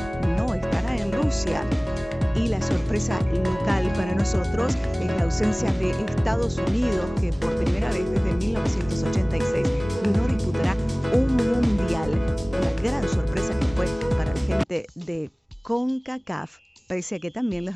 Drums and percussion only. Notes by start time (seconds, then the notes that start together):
0.13 closed hi-hat
0.23 kick, closed hi-hat
0.38 kick, closed hi-hat
0.48 open hi-hat
0.63 closed hi-hat
0.72 kick, snare, closed hi-hat
0.87 finger snap, closed hi-hat
0.97 open hi-hat
1.12 closed hi-hat
1.22 kick, closed hi-hat
1.37 closed hi-hat
1.47 finger snap, open hi-hat
1.62 closed hi-hat
1.71 kick, snare, closed hi-hat
1.87 closed hi-hat
1.96 open hi-hat
2.11 finger snap, closed hi-hat
2.21 kick, closed hi-hat
2.36 kick, closed hi-hat
2.46 open hi-hat
2.61 closed hi-hat
2.71 kick, snare, closed hi-hat
2.86 closed hi-hat
2.96 open hi-hat
3.11 closed hi-hat
3.20 kick, closed hi-hat
3.35 closed hi-hat
3.45 finger snap, open hi-hat
3.60 closed hi-hat
3.70 kick, snare, closed hi-hat
3.85 closed hi-hat
3.95 open hi-hat
4.10 closed hi-hat
4.20 kick, closed hi-hat
4.34 kick, closed hi-hat
4.44 open hi-hat
4.59 closed hi-hat
4.69 kick, snare, closed hi-hat
4.84 finger snap, closed hi-hat
4.94 open hi-hat
5.09 closed hi-hat
5.19 kick, closed hi-hat
5.34 closed hi-hat
5.44 finger snap, open hi-hat
5.58 closed hi-hat
5.68 kick, snare, closed hi-hat
5.83 closed hi-hat
5.93 open hi-hat
6.08 finger snap, closed hi-hat
6.18 kick, closed hi-hat
6.33 kick, closed hi-hat
6.43 open hi-hat
6.58 closed hi-hat
6.67 kick, snare, closed hi-hat
6.82 closed hi-hat
6.92 open hi-hat
7.07 closed hi-hat
7.17 kick, closed hi-hat, shaker
7.32 snare, closed hi-hat, shaker
7.42 finger snap, open hi-hat, shaker
7.57 closed hi-hat, shaker
7.66 kick, snare, closed hi-hat, shaker
7.81 closed hi-hat, shaker
7.91 open hi-hat, shaker
8.06 closed hi-hat, shaker
8.16 kick, closed hi-hat, shaker
8.31 kick, closed hi-hat, shaker
8.41 open hi-hat, shaker
8.56 snare, closed hi-hat, shaker
8.65 kick, snare, closed hi-hat, shaker
8.80 finger snap, closed hi-hat, shaker
8.91 open hi-hat, shaker
9.06 closed hi-hat, shaker
9.15 kick, closed hi-hat, shaker
9.30 closed hi-hat, shaker
9.40 finger snap, open hi-hat, shaker
9.55 closed hi-hat, shaker
9.65 kick, snare, closed hi-hat, shaker
9.80 snare, closed hi-hat, shaker
9.89 open hi-hat, shaker
10.05 finger snap, closed hi-hat, shaker
10.14 kick, closed hi-hat, shaker
10.29 kick, closed hi-hat, shaker
10.39 open hi-hat, shaker
10.54 closed hi-hat, shaker
10.64 kick, snare, closed hi-hat, shaker
10.79 closed hi-hat, shaker
10.89 open hi-hat, shaker
11.04 snare, closed hi-hat, shaker
11.13 kick, closed hi-hat, shaker
11.28 snare, closed hi-hat, shaker
11.39 finger snap, open hi-hat, shaker
11.54 closed hi-hat, shaker
11.63 kick, snare, closed hi-hat, shaker
11.78 closed hi-hat, shaker
11.88 open hi-hat, shaker
12.03 closed hi-hat, shaker
12.12 kick, closed hi-hat, shaker
12.27 kick, closed hi-hat, shaker
12.37 open hi-hat, shaker
12.53 snare, closed hi-hat, shaker
12.62 kick, snare, closed hi-hat, shaker
12.77 finger snap, closed hi-hat, shaker
12.87 open hi-hat, shaker
13.02 closed hi-hat, shaker
13.12 kick, closed hi-hat, shaker
13.27 closed hi-hat, shaker
13.37 finger snap, open hi-hat, shaker
13.52 closed hi-hat, shaker
13.61 kick, snare, closed hi-hat, shaker
13.77 snare, closed hi-hat, shaker
13.86 open hi-hat, shaker
14.01 finger snap, closed hi-hat, shaker
14.11 kick, closed hi-hat, shaker
14.26 kick, closed hi-hat, shaker
14.36 snare, open hi-hat, shaker
14.51 closed hi-hat, shaker
14.61 snare, shaker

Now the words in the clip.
no estará en Rusia. Y la sorpresa local para nosotros es la ausencia de Estados Unidos, que por primera vez desde 1986 no disputará un mundial. Una gran sorpresa que fue para la gente de CONCACAF, pese a que también les